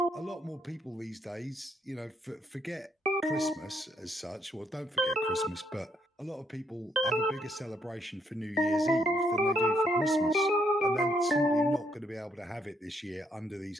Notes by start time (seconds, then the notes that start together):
3.06 G4
3.23 D#4
4.98 C5
5.16 A4
6.96 C5
7.12 A4
8.57 D#4
8.88 E4
9.06 F4
9.38 G4
9.56 A4
9.86 F4
10.01 D#4
10.35 G4
10.49 G#4
10.81 G4
10.98 F4
11.31 D4